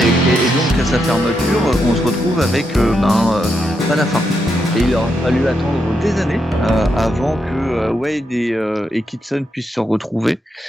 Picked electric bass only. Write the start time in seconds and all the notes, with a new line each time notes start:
0.03 F2
0.71 E2
0.88 E3
1.39 D2
2.41 F#2
2.75 G2
2.93 G3
3.44 E2
4.47 F2
4.80 E1